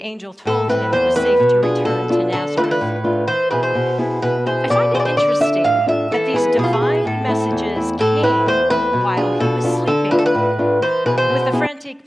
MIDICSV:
0, 0, Header, 1, 3, 480
1, 0, Start_track
1, 0, Key_signature, 0, "minor"
1, 0, Tempo, 471328
1, 460, Time_signature, 2, 2, 24, 8
1, 11886, End_track
2, 0, Start_track
2, 0, Title_t, "Bouzouki"
2, 0, Program_c, 0, 25
2, 479, Note_on_c, 0, 69, 82
2, 693, Note_off_c, 0, 69, 0
2, 708, Note_on_c, 0, 71, 81
2, 927, Note_off_c, 0, 71, 0
2, 945, Note_on_c, 0, 72, 82
2, 1176, Note_off_c, 0, 72, 0
2, 1180, Note_on_c, 0, 71, 99
2, 1652, Note_off_c, 0, 71, 0
2, 1656, Note_on_c, 0, 68, 69
2, 1880, Note_off_c, 0, 68, 0
2, 1887, Note_on_c, 0, 69, 84
2, 2227, Note_off_c, 0, 69, 0
2, 2368, Note_on_c, 0, 69, 84
2, 2617, Note_off_c, 0, 69, 0
2, 2621, Note_on_c, 0, 71, 83
2, 2681, Note_off_c, 0, 71, 0
2, 2685, Note_on_c, 0, 69, 68
2, 2757, Note_off_c, 0, 69, 0
2, 2761, Note_on_c, 0, 71, 81
2, 3332, Note_off_c, 0, 71, 0
2, 3336, Note_on_c, 0, 72, 87
2, 3560, Note_off_c, 0, 72, 0
2, 3570, Note_on_c, 0, 71, 70
2, 3691, Note_off_c, 0, 71, 0
2, 3695, Note_on_c, 0, 72, 68
2, 4031, Note_off_c, 0, 72, 0
2, 4302, Note_on_c, 0, 71, 80
2, 4523, Note_off_c, 0, 71, 0
2, 4549, Note_on_c, 0, 72, 66
2, 4785, Note_off_c, 0, 72, 0
2, 4789, Note_on_c, 0, 74, 81
2, 5007, Note_off_c, 0, 74, 0
2, 5039, Note_on_c, 0, 72, 91
2, 5083, Note_off_c, 0, 72, 0
2, 5087, Note_on_c, 0, 74, 70
2, 5141, Note_off_c, 0, 74, 0
2, 5145, Note_on_c, 0, 72, 77
2, 5253, Note_off_c, 0, 72, 0
2, 5266, Note_on_c, 0, 74, 84
2, 5485, Note_off_c, 0, 74, 0
2, 5510, Note_on_c, 0, 76, 71
2, 5727, Note_off_c, 0, 76, 0
2, 5748, Note_on_c, 0, 77, 92
2, 5967, Note_off_c, 0, 77, 0
2, 5995, Note_on_c, 0, 76, 95
2, 6210, Note_off_c, 0, 76, 0
2, 6233, Note_on_c, 0, 69, 82
2, 6449, Note_off_c, 0, 69, 0
2, 6476, Note_on_c, 0, 71, 75
2, 6691, Note_off_c, 0, 71, 0
2, 6711, Note_on_c, 0, 68, 71
2, 6760, Note_on_c, 0, 65, 59
2, 6778, Note_off_c, 0, 68, 0
2, 6836, Note_off_c, 0, 65, 0
2, 6854, Note_on_c, 0, 68, 68
2, 7194, Note_off_c, 0, 68, 0
2, 7199, Note_on_c, 0, 69, 65
2, 7868, Note_off_c, 0, 69, 0
2, 8154, Note_on_c, 0, 69, 85
2, 8370, Note_off_c, 0, 69, 0
2, 8387, Note_on_c, 0, 71, 81
2, 8630, Note_off_c, 0, 71, 0
2, 8638, Note_on_c, 0, 72, 91
2, 8852, Note_off_c, 0, 72, 0
2, 8863, Note_on_c, 0, 71, 105
2, 9307, Note_off_c, 0, 71, 0
2, 9342, Note_on_c, 0, 68, 69
2, 9574, Note_off_c, 0, 68, 0
2, 9578, Note_on_c, 0, 69, 76
2, 9913, Note_off_c, 0, 69, 0
2, 10057, Note_on_c, 0, 69, 78
2, 10294, Note_off_c, 0, 69, 0
2, 10298, Note_on_c, 0, 71, 73
2, 10365, Note_off_c, 0, 71, 0
2, 10375, Note_on_c, 0, 69, 80
2, 10443, Note_off_c, 0, 69, 0
2, 10448, Note_on_c, 0, 71, 85
2, 10981, Note_off_c, 0, 71, 0
2, 11024, Note_on_c, 0, 72, 86
2, 11244, Note_off_c, 0, 72, 0
2, 11263, Note_on_c, 0, 71, 77
2, 11378, Note_off_c, 0, 71, 0
2, 11382, Note_on_c, 0, 72, 80
2, 11715, Note_off_c, 0, 72, 0
2, 11886, End_track
3, 0, Start_track
3, 0, Title_t, "Nylon-string guitar"
3, 0, Program_c, 1, 24
3, 462, Note_on_c, 1, 45, 60
3, 695, Note_on_c, 1, 57, 50
3, 701, Note_on_c, 1, 60, 47
3, 703, Note_on_c, 1, 64, 52
3, 926, Note_off_c, 1, 45, 0
3, 940, Note_on_c, 1, 40, 62
3, 1081, Note_off_c, 1, 57, 0
3, 1083, Note_off_c, 1, 60, 0
3, 1085, Note_off_c, 1, 64, 0
3, 1184, Note_on_c, 1, 57, 44
3, 1189, Note_on_c, 1, 60, 44
3, 1190, Note_on_c, 1, 64, 46
3, 1375, Note_off_c, 1, 57, 0
3, 1375, Note_off_c, 1, 60, 0
3, 1378, Note_off_c, 1, 64, 0
3, 1405, Note_off_c, 1, 40, 0
3, 1422, Note_on_c, 1, 47, 62
3, 1655, Note_on_c, 1, 59, 46
3, 1660, Note_on_c, 1, 62, 45
3, 1662, Note_on_c, 1, 65, 53
3, 1886, Note_off_c, 1, 47, 0
3, 1901, Note_on_c, 1, 47, 67
3, 2041, Note_off_c, 1, 59, 0
3, 2041, Note_off_c, 1, 62, 0
3, 2045, Note_off_c, 1, 65, 0
3, 2132, Note_on_c, 1, 59, 44
3, 2138, Note_on_c, 1, 62, 41
3, 2142, Note_on_c, 1, 65, 50
3, 2327, Note_off_c, 1, 59, 0
3, 2330, Note_off_c, 1, 62, 0
3, 2333, Note_off_c, 1, 65, 0
3, 2365, Note_off_c, 1, 47, 0
3, 2378, Note_on_c, 1, 50, 62
3, 2618, Note_on_c, 1, 57, 52
3, 2625, Note_on_c, 1, 62, 49
3, 2630, Note_on_c, 1, 65, 57
3, 2843, Note_off_c, 1, 50, 0
3, 2862, Note_on_c, 1, 45, 64
3, 3002, Note_off_c, 1, 57, 0
3, 3005, Note_off_c, 1, 62, 0
3, 3009, Note_off_c, 1, 65, 0
3, 3095, Note_on_c, 1, 57, 46
3, 3101, Note_on_c, 1, 62, 45
3, 3101, Note_on_c, 1, 65, 55
3, 3288, Note_off_c, 1, 57, 0
3, 3290, Note_off_c, 1, 62, 0
3, 3292, Note_off_c, 1, 65, 0
3, 3325, Note_off_c, 1, 45, 0
3, 3340, Note_on_c, 1, 52, 61
3, 3581, Note_on_c, 1, 47, 49
3, 3583, Note_on_c, 1, 64, 45
3, 3588, Note_on_c, 1, 68, 55
3, 3804, Note_off_c, 1, 52, 0
3, 3808, Note_off_c, 1, 47, 0
3, 3820, Note_on_c, 1, 47, 64
3, 3963, Note_off_c, 1, 64, 0
3, 3967, Note_off_c, 1, 68, 0
3, 4056, Note_on_c, 1, 59, 50
3, 4061, Note_on_c, 1, 64, 43
3, 4065, Note_on_c, 1, 68, 46
3, 4284, Note_off_c, 1, 47, 0
3, 4303, Note_on_c, 1, 47, 61
3, 4441, Note_off_c, 1, 59, 0
3, 4444, Note_off_c, 1, 64, 0
3, 4445, Note_off_c, 1, 68, 0
3, 4541, Note_on_c, 1, 59, 47
3, 4545, Note_on_c, 1, 64, 44
3, 4549, Note_on_c, 1, 68, 57
3, 4766, Note_off_c, 1, 47, 0
3, 4782, Note_on_c, 1, 47, 65
3, 4924, Note_off_c, 1, 59, 0
3, 4925, Note_off_c, 1, 64, 0
3, 4929, Note_off_c, 1, 68, 0
3, 5023, Note_on_c, 1, 59, 46
3, 5027, Note_on_c, 1, 64, 39
3, 5029, Note_on_c, 1, 68, 51
3, 5213, Note_off_c, 1, 59, 0
3, 5213, Note_off_c, 1, 64, 0
3, 5217, Note_off_c, 1, 68, 0
3, 5245, Note_off_c, 1, 47, 0
3, 5260, Note_on_c, 1, 50, 60
3, 5497, Note_on_c, 1, 62, 54
3, 5505, Note_on_c, 1, 65, 46
3, 5509, Note_on_c, 1, 69, 51
3, 5724, Note_off_c, 1, 50, 0
3, 5744, Note_on_c, 1, 45, 61
3, 5881, Note_off_c, 1, 62, 0
3, 5886, Note_off_c, 1, 65, 0
3, 5887, Note_off_c, 1, 69, 0
3, 5974, Note_on_c, 1, 62, 45
3, 5982, Note_on_c, 1, 65, 44
3, 5986, Note_on_c, 1, 69, 53
3, 6168, Note_off_c, 1, 62, 0
3, 6172, Note_off_c, 1, 65, 0
3, 6175, Note_off_c, 1, 69, 0
3, 6206, Note_off_c, 1, 45, 0
3, 6226, Note_on_c, 1, 52, 65
3, 6451, Note_on_c, 1, 59, 52
3, 6458, Note_on_c, 1, 64, 45
3, 6461, Note_on_c, 1, 68, 58
3, 6688, Note_off_c, 1, 52, 0
3, 6695, Note_on_c, 1, 47, 68
3, 6838, Note_off_c, 1, 59, 0
3, 6842, Note_off_c, 1, 64, 0
3, 6843, Note_off_c, 1, 68, 0
3, 6937, Note_on_c, 1, 59, 46
3, 6941, Note_on_c, 1, 64, 43
3, 6948, Note_on_c, 1, 68, 54
3, 7130, Note_off_c, 1, 59, 0
3, 7132, Note_off_c, 1, 64, 0
3, 7135, Note_off_c, 1, 68, 0
3, 7162, Note_off_c, 1, 47, 0
3, 7183, Note_on_c, 1, 45, 58
3, 7416, Note_on_c, 1, 57, 52
3, 7422, Note_on_c, 1, 60, 45
3, 7428, Note_on_c, 1, 64, 56
3, 7646, Note_off_c, 1, 45, 0
3, 7655, Note_on_c, 1, 40, 64
3, 7801, Note_off_c, 1, 57, 0
3, 7805, Note_off_c, 1, 60, 0
3, 7806, Note_off_c, 1, 64, 0
3, 7898, Note_on_c, 1, 57, 47
3, 7902, Note_on_c, 1, 60, 38
3, 7907, Note_on_c, 1, 64, 47
3, 8090, Note_off_c, 1, 57, 0
3, 8094, Note_off_c, 1, 60, 0
3, 8094, Note_off_c, 1, 64, 0
3, 8122, Note_off_c, 1, 40, 0
3, 8139, Note_on_c, 1, 45, 69
3, 8374, Note_on_c, 1, 57, 54
3, 8378, Note_on_c, 1, 60, 49
3, 8384, Note_on_c, 1, 64, 59
3, 8604, Note_off_c, 1, 45, 0
3, 8617, Note_on_c, 1, 40, 69
3, 8761, Note_off_c, 1, 57, 0
3, 8761, Note_off_c, 1, 60, 0
3, 8766, Note_off_c, 1, 64, 0
3, 8858, Note_on_c, 1, 57, 51
3, 8863, Note_on_c, 1, 60, 45
3, 8868, Note_on_c, 1, 64, 47
3, 9050, Note_off_c, 1, 57, 0
3, 9054, Note_off_c, 1, 60, 0
3, 9054, Note_off_c, 1, 64, 0
3, 9084, Note_off_c, 1, 40, 0
3, 9095, Note_on_c, 1, 47, 62
3, 9332, Note_on_c, 1, 59, 53
3, 9340, Note_on_c, 1, 62, 49
3, 9345, Note_on_c, 1, 65, 58
3, 9562, Note_off_c, 1, 47, 0
3, 9578, Note_on_c, 1, 47, 64
3, 9719, Note_off_c, 1, 59, 0
3, 9724, Note_off_c, 1, 62, 0
3, 9725, Note_off_c, 1, 65, 0
3, 9814, Note_on_c, 1, 59, 50
3, 9821, Note_on_c, 1, 62, 42
3, 9825, Note_on_c, 1, 65, 48
3, 10009, Note_off_c, 1, 59, 0
3, 10011, Note_off_c, 1, 62, 0
3, 10014, Note_off_c, 1, 65, 0
3, 10044, Note_off_c, 1, 47, 0
3, 10057, Note_on_c, 1, 50, 69
3, 10301, Note_on_c, 1, 57, 53
3, 10305, Note_on_c, 1, 62, 48
3, 10310, Note_on_c, 1, 65, 59
3, 10523, Note_off_c, 1, 50, 0
3, 10540, Note_on_c, 1, 45, 69
3, 10684, Note_off_c, 1, 57, 0
3, 10686, Note_off_c, 1, 62, 0
3, 10689, Note_off_c, 1, 65, 0
3, 10780, Note_on_c, 1, 57, 47
3, 10786, Note_on_c, 1, 62, 44
3, 10790, Note_on_c, 1, 65, 52
3, 10972, Note_off_c, 1, 57, 0
3, 10974, Note_off_c, 1, 62, 0
3, 10977, Note_off_c, 1, 65, 0
3, 11005, Note_off_c, 1, 45, 0
3, 11021, Note_on_c, 1, 52, 62
3, 11257, Note_on_c, 1, 47, 50
3, 11261, Note_on_c, 1, 64, 46
3, 11268, Note_on_c, 1, 68, 56
3, 11485, Note_off_c, 1, 52, 0
3, 11493, Note_off_c, 1, 47, 0
3, 11505, Note_on_c, 1, 47, 67
3, 11643, Note_off_c, 1, 64, 0
3, 11648, Note_off_c, 1, 68, 0
3, 11740, Note_on_c, 1, 59, 46
3, 11746, Note_on_c, 1, 64, 43
3, 11746, Note_on_c, 1, 68, 53
3, 11886, Note_off_c, 1, 47, 0
3, 11886, Note_off_c, 1, 59, 0
3, 11886, Note_off_c, 1, 64, 0
3, 11886, Note_off_c, 1, 68, 0
3, 11886, End_track
0, 0, End_of_file